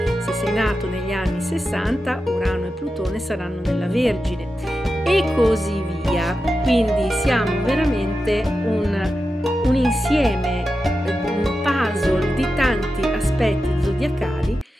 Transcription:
Already playing: A#4
0.06 A#1 A#2 A#4, kick
0.28 C#5
0.46 G#4
0.66 F3, kick
1.26 F2 F3 D4, kick
1.66 F2 G#4
1.85 F3, kick
2.27 A#4
2.45 D#2 D#3, kick
2.87 D#4
3.05 G3, kick
3.65 A#1 D#3 C#4, kick
4.05 A#1 D#4
4.25 G3, kick
4.63 G4 A#4
4.84 D#2 D#3 A#4, kick
5.06 C#5
5.24 D#4 C#5
5.44 G3, kick
6.05 A#1 D#3 C#4 A#5, kick
6.44 A#1 D#4 F5
6.63 G3, kick
6.68 E5
6.88 D#5
7.02 G4
7.10 A#4
7.24 A#1 A#2, kick
7.28 G#4
7.47 F4
7.65 D4
7.69 F4
7.84 F3, kick
8.44 F2 F3 D4, kick
8.84 F2 D4
9.05 F3, kick
9.44 A#4 A#5
9.65 A#1 A#2, kick
9.85 G#5
10.04 G#4 F5
10.24 F3 G#5, kick
10.44 F5
10.66 C#5
10.85 F2 F3 D4 F5, kick
11.08 C#5
11.23 F2 G#4
11.27 A#4
11.44 F3 C#5, kick
11.68 A#4
11.85 G#4
12.03 F1 F2 F3 D#4 F4 C#5, kick
12.22 G#4
12.43 F4
12.64 F3 G#4, kick
12.83 F4
13.03 D#4
13.24 C2 C3 D#4, kick
13.63 C2 F4
13.83 F3, kick
14.22 A4
14.43 F1 F2, kick

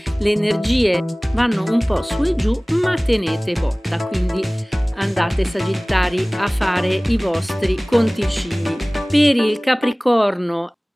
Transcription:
0.07 E2 E4 G4 B4 E5, kick, snare, closed hi-hat, shaker
0.21 closed hi-hat, shaker
0.36 E3, shaker
0.50 E3 E4 G4 B4 E5, closed hi-hat, shaker
0.65 E2, kick, snare, closed hi-hat, shaker
0.80 closed hi-hat, shaker
0.94 E3 E4 G4 B4 E5, shaker
1.09 closed hi-hat, shaker
1.23 E2 E4 G4 B4 G5, kick, snare, closed hi-hat, shaker
1.38 closed hi-hat, shaker
1.52 E3, snare, shaker
1.67 E4 G4 B4 E5, closed hi-hat, shaker
1.81 E2, kick, snare, closed hi-hat, shaker
1.96 E4 G4 B4 E5, closed hi-hat, shaker
2.11 A1 E4 A4 C#5 E5, snare, shaker
2.25 closed hi-hat, shaker
2.40 kick, snare, closed hi-hat, shaker
2.54 closed hi-hat, shaker
2.69 A2, snare, open hi-hat, shaker
2.83 A2 E4 A4 C#5 E5, closed hi-hat, shaker
2.98 A1, kick, snare, closed hi-hat, shaker
3.13 closed hi-hat, shaker
3.27 A2 E4 A4 C#5 G5, snare, open hi-hat, shaker
3.42 closed hi-hat, shaker
3.56 A1 E4 A4 C#5 G5, kick, snare, closed hi-hat, shaker
3.71 closed hi-hat, shaker
3.85 A2, snare, open hi-hat, shaker
4.00 E4 A4 C#5 E5, closed hi-hat, shaker
4.14 A1, kick, snare, closed hi-hat, shaker
4.29 E4 A4 C#5 E5, closed hi-hat, shaker
4.44 A2, snare, open hi-hat, shaker
4.58 closed hi-hat, shaker
4.73 A1 E4 A4 C#5 F#5, kick, snare, closed hi-hat, shaker
4.87 closed hi-hat, shaker
5.02 A2, snare, open hi-hat, shaker
5.16 A2 E4 A4 C#5 G5, closed hi-hat, shaker
5.31 A1, kick, snare, closed hi-hat, shaker
5.46 snare, closed hi-hat, shaker
5.60 A2 E4 A4 C#5 E5, snare, open hi-hat, shaker
5.75 snare, closed hi-hat, shaker
5.89 A1 E4 A4 C#5 E5, kick, snare, closed hi-hat, shaker
6.04 snare, closed hi-hat, shaker
6.18 A2, snare, open hi-hat, shaker
6.33 E4 A4 C#5 F#5, snare, closed hi-hat, shaker
6.47 A1, kick, snare, closed hi-hat, shaker
6.62 E4 A4 C#5 F#5, snare, closed hi-hat, shaker
6.76 G2 D4 G4 B4 D5, snare, open hi-hat, shaker
6.91 snare, closed hi-hat, shaker
7.06 kick, snare, closed hi-hat, shaker
7.20 snare, closed hi-hat, shaker
7.35 G2, snare, open hi-hat, shaker
7.49 G2 D4 G4 B4 D5, snare, closed hi-hat, shaker
7.64 G1, kick, snare, closed hi-hat, shaker
7.79 snare, closed hi-hat, shaker
7.93 G2 D4 G4 B4 C#5, snare, open hi-hat, shaker
8.08 snare, closed hi-hat, shaker
8.22 G1 D4 G4 B4 D5, kick, snare, closed hi-hat, shaker
8.37 snare, closed hi-hat, shaker
8.51 G2, snare, open hi-hat, shaker
8.66 D4 G4 B4 D5, snare, closed hi-hat, shaker
8.81 G1, snare, closed hi-hat, shaker
8.95 D4 G4 B4 D5, snare, closed hi-hat, shaker
9.10 G2, open hi-hat, shaker
9.24 closed hi-hat, shaker
9.39 D4 G4 B4 D5
9.82 D4 G4 B4 D5

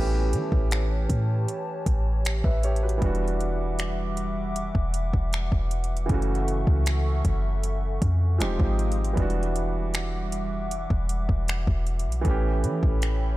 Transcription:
Already playing: A1 E3 A3 B3 C#4 G4 B4 C#5 A5
0.00 G4
0.33 E3, closed hi-hat
0.52 A1, kick
0.71 finger snap, closed hi-hat
1.10 A2, kick, closed hi-hat
1.48 closed hi-hat
1.86 A1, kick, closed hi-hat
2.25 finger snap, closed hi-hat
2.44 A1 B4 E5, kick
2.63 G4 C#5, closed hi-hat
2.76 closed hi-hat
2.83 F#4 B4
2.89 closed hi-hat
2.98 E3 G3
3.02 E1 G3 B3 D4 E5 F#5 D6, kick, closed hi-hat
3.06 F#4
3.15 closed hi-hat
3.28 closed hi-hat
3.40 closed hi-hat
3.79 finger snap, closed hi-hat
4.17 closed hi-hat
4.56 closed hi-hat
4.75 E1, kick
4.94 closed hi-hat
5.13 E1, kick
5.33 finger snap, closed hi-hat
5.52 E1, kick
5.71 closed hi-hat
5.84 closed hi-hat
5.97 closed hi-hat
6.06 F#1 C#3 E3 A3 A4 E5 C#6, kick, closed hi-hat
6.12 C#4 F#4
6.22 closed hi-hat
6.35 closed hi-hat
6.48 closed hi-hat
6.67 C#2, kick
6.86 finger snap, closed hi-hat
7.25 F#1, kick, closed hi-hat
7.63 closed hi-hat
8.02 F2, kick, closed hi-hat
8.38 D#1 F3 G#3 C4 D#4 F5 G5 D#6, finger snap, closed hi-hat
8.43 G4
8.60 G#1, kick
8.79 closed hi-hat
8.92 closed hi-hat
9.05 closed hi-hat
9.13 E1 E3 G3 E5 F#5, kick, closed hi-hat
9.18 G3 B3 D4 D6
9.22 F#4
9.30 closed hi-hat
9.43 closed hi-hat
9.56 closed hi-hat
9.94 finger snap, closed hi-hat
10.32 closed hi-hat
10.71 closed hi-hat
10.90 E1, kick
11.09 closed hi-hat
11.29 E1, kick
11.48 finger snap, closed hi-hat
11.67 E1, kick
11.87 closed hi-hat
11.99 closed hi-hat
12.06 B1
12.12 closed hi-hat
12.21 A1 E3 A3 B3 A4 C#5 G5 B5, kick, closed hi-hat
12.28 C#4 G4
12.64 E3, closed hi-hat
12.83 A1, kick
13.02 finger snap, closed hi-hat

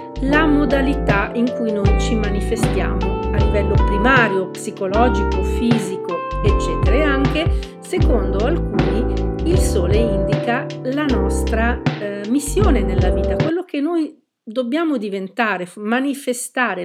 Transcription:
Already playing: C3 C4 D4 E4 A4 A#4 A#5
0.16 G1, closed hi-hat
0.28 F3 C4 D4 A5
0.33 F1 G4 A4, closed hi-hat
0.66 F3 C4 D4 F5
0.70 A1 G4 A4, closed hi-hat
0.93 closed hi-hat
1.08 E5, snare, closed hi-hat
1.30 C5
1.47 D5, closed hi-hat
1.69 A4, closed hi-hat
1.81 A2 E3 G3, kick
1.85 A1 C4 D4 G4 B4, closed hi-hat
2.24 F#4, closed hi-hat
2.57 A2 G3 C#4
2.63 A1 F#4 B4, snare, closed hi-hat
3.01 A4, closed hi-hat
3.23 B1, closed hi-hat
3.35 D3 A3 C4 E4, kick
3.39 D2 F#4 A4 B4, closed hi-hat
3.73 A1 D3 A3 C4, kick
3.77 E4 F#4 A4 B4, closed hi-hat
4.17 snare, closed hi-hat
4.55 closed hi-hat
4.77 closed hi-hat
4.89 C3 A#3 D4
4.94 C2 E4 G4 A#4, closed hi-hat
5.32 A4, closed hi-hat
5.71 snare, closed hi-hat
6.09 C5, closed hi-hat
6.31 G1, closed hi-hat
6.43 F3 C4 D4, kick
6.47 F1 G4 A4 C5, closed hi-hat
6.81 A1 F3 C4 D4, kick
6.86 G4 B4, closed hi-hat
6.95 C5
7.25 snare, closed hi-hat
7.46 kick
7.63 closed hi-hat
7.85 closed hi-hat
7.97 A2 E3 C4 D4, kick
8.01 A1 G4 A#4, closed hi-hat
8.10 B4
8.40 closed hi-hat
8.74 A2 E3 C#4
8.78 A1 F#4 G4 A#4, snare, closed hi-hat
8.87 B4
9.17 closed hi-hat
9.39 B1, closed hi-hat
9.50 D3 C4 E4, kick
9.55 D2 F#4 B4, closed hi-hat
9.89 A1 D3 C4 E4, kick
9.94 F#4 D5, closed hi-hat
10.32 snare, closed hi-hat
10.70 closed hi-hat
10.92 closed hi-hat
11.05 C3 C4 D4
11.09 C2 E4 A4 A#4, closed hi-hat
11.47 closed hi-hat
11.86 snare, closed hi-hat
12.24 closed hi-hat
12.46 G1, closed hi-hat
12.58 A2 A3 C4, kick
12.62 A1 G4 B4, closed hi-hat
12.97 C2 A2 A3 B3, kick
13.01 G4 D5, closed hi-hat
13.07 C4
13.24 closed hi-hat
13.40 snare, closed hi-hat

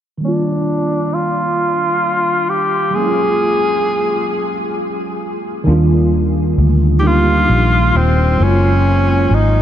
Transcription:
0.18 D#3 G3
0.23 A#3 D4
0.28 F4
1.14 F4
2.49 G4
2.90 F#3 G#3
2.95 A#3 C#4 G#4
3.01 E4
3.08 F4
5.64 D#2 D#3 G3 A#3 D4
5.69 F4
6.58 D2
6.99 G3 D#4 G4
7.03 A#3 D4 F4 G4
7.50 A#1
7.95 D#1 C4
8.37 F#1 F#3 G#3 A#3
8.41 C#4 F4
9.31 G#1 D#4

